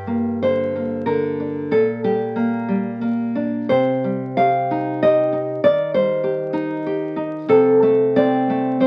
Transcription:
0.00 1.66 G2 soft
0.00 0.38 G4 medium
0.07 0.74 A#3 soft
0.43 1.05 D3 soft
0.43 1.04 C5 medium
0.75 1.71 A#3 soft
1.06 1.70 D3 soft
1.06 1.67 A#4 medium
1.40 1.71 D4 soft
1.71 3.66 A#2 soft
1.71 2.02 A4 medium
2.04 2.67 G3 soft
2.04 3.67 G4 medium
2.36 3.00 A#3 soft
2.69 3.70 G3 soft
3.01 3.70 A#3 soft
3.35 3.70 D4 soft
3.69 5.59 C3 soft
3.69 4.35 C5 medium
4.04 5.01 G3 soft
4.37 5.01 G4 soft
4.37 4.98 F5 medium
4.71 5.31 D#4 soft
5.03 5.63 G4 soft
5.03 5.61 D#5 medium
5.33 5.63 D#4 soft
5.64 7.45 D#3 medium
5.64 5.92 D5 medium
5.94 6.87 G3 soft
5.94 7.45 C5 medium
6.24 6.85 G4 soft
6.53 7.15 D#4 soft
6.86 7.49 G4 medium
7.16 7.48 D#4 soft
7.48 8.87 C3 medium
7.48 8.14 A4 medium
7.83 8.48 A3 soft
8.16 8.79 C4 soft
8.16 8.78 D5 medium
8.50 8.87 A3 soft
8.80 8.87 C4 soft
8.80 8.87 C5 medium

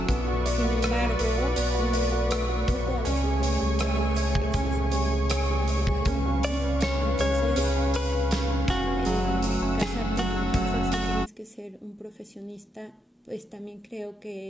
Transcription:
0.00 0.10 C#4 soft
0.08 1.15 B1 loud
0.08 1.54 B3 medium
0.08 3.03 B4 medium
0.08 3.02 D5 medium
0.08 9.01 C#6 medium
0.08 kick medium
0.08 closed hi-hat medium
0.27 0.62 F#4 soft
0.46 1.90 D5 medium
0.46 closed hi-hat medium
0.64 0.99 F#4 soft
0.82 1.18 B4 soft
0.82 cross-stick medium
0.82 closed hi-hat medium
1.01 1.36 F#4 soft
1.19 1.54 B1 medium
1.19 2.28 B4 soft
1.19 closed hi-hat medium
1.38 1.73 F#4 soft
1.56 2.64 B1 medium
1.56 3.01 B3 medium
1.56 closed hi-hat medium
1.74 2.10 F#4 soft
1.93 3.01 D5 soft
1.93 closed hi-hat medium
2.12 2.47 F#4 soft
2.30 2.65 B4 medium
2.30 cross-stick loud
2.30 closed hi-hat medium
2.48 2.85 F#4 soft
2.67 3.03 B1 medium
2.67 3.03 B4 soft
2.67 kick medium
2.67 closed hi-hat medium
2.86 3.05 F#4 soft
3.05 3.57 C#2 medium
3.05 6.03 A3 medium
3.05 4.53 C#4 medium
3.05 6.03 G#5 medium
3.05 closed hi-hat medium
3.24 3.59 G#4 soft
3.41 3.78 C#5 soft
3.41 closed hi-hat medium
3.60 4.51 C#2 medium
3.60 3.95 G#4 soft
3.79 4.15 C#5 soft
3.79 cross-stick medium
3.79 closed hi-hat medium
3.97 4.34 G#4 soft
4.16 4.91 C#5 soft
4.16 closed hi-hat medium
4.35 4.72 G#4 soft
4.35 kick medium
4.54 6.02 C#2 loud
4.54 6.02 C#4 medium
4.54 kick medium
4.54 closed hi-hat medium
4.73 5.10 G#4 soft
4.92 5.29 C#5 soft
4.92 closed hi-hat medium
5.12 5.49 G#4 soft
5.30 5.68 C#5 soft
5.30 cross-stick medium
5.30 closed hi-hat medium
5.51 5.87 G#4 soft
5.68 6.05 C#5 soft
5.68 closed hi-hat medium
5.87 6.06 G#4 soft
5.87 kick medium
6.05 7.14 C#2 loud
6.05 6.24 C#4 medium
6.05 9.02 B4 medium
6.05 9.02 F5 medium
6.05 kick medium
6.05 closed hi-hat medium
6.26 6.43 C#4 soft
6.43 6.83 D5 medium
6.43 closed hi-hat medium
6.64 6.82 C#4 soft
6.81 7.00 C#4 soft
6.81 7.19 C#5 medium
6.81 snare loud
6.81 closed hi-hat medium
7.01 7.18 C#4 soft
7.18 7.53 C#2 medium
7.18 7.37 C#4 soft
7.18 7.91 C#5 loud
7.18 closed hi-hat medium
7.38 7.75 C#4 soft
7.56 8.64 C#2 medium
7.56 9.02 G#4 medium
7.56 closed hi-hat medium
7.77 7.93 C#4 soft
7.94 8.11 C#4 medium
7.94 8.70 B4 medium
7.94 closed hi-hat medium
8.12 8.31 C#4 soft
8.31 8.49 C#4 soft
8.31 snare loud
8.31 closed hi-hat medium
8.50 8.68 C#4 soft
8.68 9.03 F1 medium
8.68 8.86 C#4 soft
8.68 9.39 F#4 medium
8.68 kick medium
8.68 snare soft
8.68 closed hi-hat medium
8.87 9.05 C#4 soft
9.05 9.57 F#1 loud
9.05 9.42 F#3 medium
9.05 11.26 A3 medium
9.05 11.26 F#5 medium
9.05 11.26 E6 medium
9.05 closed hi-hat medium
9.25 9.61 C#4 soft
9.42 9.79 F#3 soft
9.42 closed hi-hat medium
9.60 9.78 F#1 medium
9.60 9.98 C#4 soft
9.80 10.50 F#1 medium
9.80 10.16 F#3 soft
9.80 9.92 G#4 medium
9.80 snare medium
9.80 closed hi-hat medium
9.99 10.35 C#4 soft
10.17 10.53 F#3 medium
10.17 10.88 F#4 medium
10.17 closed hi-hat medium
10.36 10.72 C#4 soft
10.54 11.26 F#1 medium
10.54 10.90 F#3 medium
10.54 kick medium
10.54 closed hi-hat medium
10.74 11.09 C#4 medium
10.92 11.26 F#3 medium
10.92 11.26 F#4 medium
10.92 closed hi-hat medium
11.11 11.26 C#4 soft

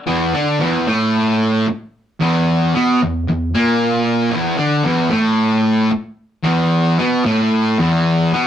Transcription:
0.06 0.32 E2 medium
0.06 0.32 E3 loud
0.33 0.59 D3 loud
0.33 0.60 D4 loud
0.59 0.85 E2 loud
0.59 0.86 E3 loud
0.87 1.66 A2 loud
0.87 1.66 A3 loud
1.67 muted distorted electric guitar stroke medium
2.20 2.72 E2 loud
2.20 2.73 E3 loud
2.74 2.99 B2 medium
2.74 3.00 B3 loud
3.02 3.22 E2 medium
3.28 3.48 E2 medium
3.54 4.33 A#2 loud
3.54 4.33 A#3 loud
4.30 4.57 E2 loud
4.30 4.58 E3 medium
4.56 4.83 D3 medium
4.56 4.84 D4 loud
4.83 5.10 E2 loud
4.83 5.11 E3 loud
5.09 5.90 A2 loud
5.09 5.90 A3 loud
5.90 muted distorted electric guitar stroke medium
6.43 6.97 E2 medium
6.43 6.97 E3 loud
6.99 7.24 B2 medium
6.99 7.25 B3 loud
7.24 7.77 A2 loud
7.24 7.78 A3 loud
7.78 8.31 E2 medium
7.78 8.32 E3 loud
8.32 8.47 B2 medium
8.32 8.47 B3 loud

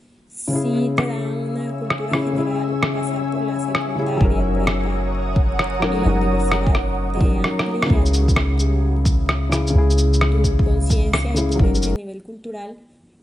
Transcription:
0.47 2.09 C#3 medium
0.47 2.11 C#4 medium
0.52 2.12 E4 medium
0.52 2.13 G#4 medium
0.52 4.17 C#5 medium
0.52 4.17 E5 medium
0.52 4.18 G#5 medium
0.52 4.17 E6 medium
0.98 cross-stick medium
1.90 cross-stick medium
2.11 2.31 C#3 medium
2.11 2.33 C#4 medium
2.11 2.35 E4 medium
2.11 2.35 G#4 medium
2.11 cross-stick medium
2.32 3.94 C#3 medium
2.32 3.95 C#4 medium
2.38 3.96 E4 medium
2.38 3.98 G#4 medium
2.83 cross-stick medium
3.75 cross-stick medium
3.95 4.18 C#3 medium
3.95 4.18 C#4 medium
3.95 4.19 E4 medium
3.95 4.20 G#4 medium
4.17 6.04 F#1 medium
4.17 5.78 F#3 medium
4.17 5.80 C#4 medium
4.21 5.81 D#4 medium
4.21 5.82 A#4 medium
4.21 7.87 C#5 medium
4.21 7.87 F#5 medium
4.21 7.87 A#5 medium
4.21 7.87 D#6 medium
4.21 kick loud
4.67 cross-stick loud
5.36 kick loud
5.59 cross-stick loud
5.80 6.00 F#3 medium
5.80 6.02 C#4 medium
5.80 6.04 D#4 medium
5.80 6.04 A#4 medium
5.80 cross-stick medium
6.01 7.15 F#3 medium
6.01 7.17 C#4 medium
6.05 7.44 F#1 medium
6.05 7.20 D#4 medium
6.05 7.21 A#4 medium
6.51 cross-stick loud
6.67 kick loud
6.75 cross-stick medium
7.16 7.86 F#3 medium
7.16 7.87 C#4 medium
7.21 7.89 D#4 medium
7.21 7.90 A#4 medium
7.21 kick loud
7.44 cross-stick medium
7.59 cross-stick medium
7.82 9.47 C#3 medium
7.82 cross-stick medium
7.88 9.73 C#2 medium
7.88 9.49 C#4 medium
7.88 9.50 E4 medium
7.88 kick loud
7.94 9.52 G#4 medium
8.06 shaker soft
8.14 shaker medium
8.28 kick medium
8.28 shaker soft
8.36 cross-stick loud
8.60 shaker medium
9.05 kick loud
9.05 shaker medium
9.29 cross-stick medium
9.49 9.69 C#3 medium
9.49 9.71 C#4 medium
9.49 9.73 E4 medium
9.49 9.74 G#4 medium
9.49 cross-stick medium
9.49 shaker medium
9.67 11.32 C#3 medium
9.67 shaker soft
9.73 11.58 C#2 medium
9.73 11.33 C#4 medium
9.73 11.35 E4 medium
9.78 11.36 G#4 loud
9.90 shaker soft
9.98 shaker medium
10.14 shaker soft
10.21 cross-stick loud
10.44 kick medium
10.44 shaker medium
10.59 kick loud
10.90 kick loud
10.90 shaker medium
11.13 cross-stick loud
11.34 11.56 C#3 medium
11.34 11.57 C#4 medium
11.34 11.58 E4 medium
11.34 11.58 G#4 medium
11.34 shaker medium
11.52 11.96 F#3 medium
11.52 shaker soft
11.58 11.96 F#1 medium
11.58 11.96 C#4 medium
11.58 11.96 D#4 medium
11.58 kick loud
11.63 11.96 A#4 medium
11.75 shaker soft
11.82 shaker medium

